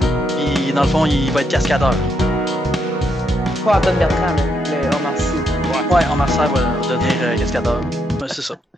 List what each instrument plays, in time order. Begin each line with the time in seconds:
Already playing: analog synth pad B3
0.01 fretless electric bass B1, analog synth pad D#3 F#3 F#4 A#4, grand piano F#3 B3 D#4 A#4, kick, closed hi-hat, tambourine
0.29 closed hi-hat, tambourine
0.46 fretless electric bass C#2, closed hi-hat
0.56 snare, closed hi-hat, tambourine
0.83 fretless electric bass B1, kick, open hi-hat, tambourine
1.01 closed hi-hat
1.10 fretless electric bass B1, kick, closed hi-hat, tambourine
1.28 snare
1.37 closed hi-hat, tambourine
1.55 fretless electric bass A#1, kick, closed hi-hat
1.65 fretless electric bass B1, snare, closed hi-hat, tambourine
1.82 kick
1.92 fretless electric bass F#1, snare, closed hi-hat
2.10 closed hi-hat
2.19 fretless electric bass B1, grand piano F#3 B3 D#4 A#4, kick, closed hi-hat, tambourine
2.47 closed hi-hat, tambourine
2.65 fretless electric bass C#2, closed hi-hat
2.74 snare, closed hi-hat, tambourine
3.01 fretless electric bass B1, kick, open hi-hat, tambourine
3.19 closed hi-hat
3.28 fretless electric bass B1, kick, closed hi-hat, tambourine
3.46 snare
3.56 closed hi-hat, tambourine
3.73 fretless electric bass A#1, grand piano G#4 B4, kick, closed hi-hat
3.83 fretless electric bass B1, grand piano A#4 C#5, snare, closed hi-hat, tambourine
4.01 grand piano B4 D#5, kick
4.10 fretless electric bass E2, grand piano E3 B3 D#4 G#4, analog synth pad E3 G#3 D#4 G#4, kick, snare, closed hi-hat
4.28 closed hi-hat
4.38 kick, closed hi-hat, tambourine
4.65 closed hi-hat, tambourine
4.83 fretless electric bass D#2, closed hi-hat
4.92 snare, closed hi-hat, tambourine
5.19 fretless electric bass E2, kick, open hi-hat, tambourine
5.37 closed hi-hat
5.46 fretless electric bass D#2, kick, closed hi-hat, tambourine
5.64 snare
5.73 closed hi-hat, tambourine
5.91 fretless electric bass D#2, kick, closed hi-hat
6.01 fretless electric bass C#2, snare, closed hi-hat, tambourine
6.19 kick
6.28 fretless electric bass D#2, grand piano E3 B3 D#4 G#4, snare, closed hi-hat
6.46 closed hi-hat
6.56 fretless electric bass E2, kick, closed hi-hat, tambourine
6.83 closed hi-hat, tambourine
7.01 fretless electric bass F#2, closed hi-hat
7.10 snare, closed hi-hat, tambourine
7.37 fretless electric bass E2, kick, open hi-hat, tambourine
7.56 closed hi-hat
7.65 fretless electric bass E2, kick, closed hi-hat, high tom
7.83 high tom
7.92 closed hi-hat
8.10 fretless electric bass D#2, closed hi-hat, mid tom
8.19 fretless electric bass E2, closed hi-hat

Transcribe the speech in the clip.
Puis dans le fond, il va être cascadeur. Pas Antoine Bertrand, là, le Omar Sy. Ouais. Ouais, en Marseille va, devenir euh, cascadeur. Ouais, c'est ça.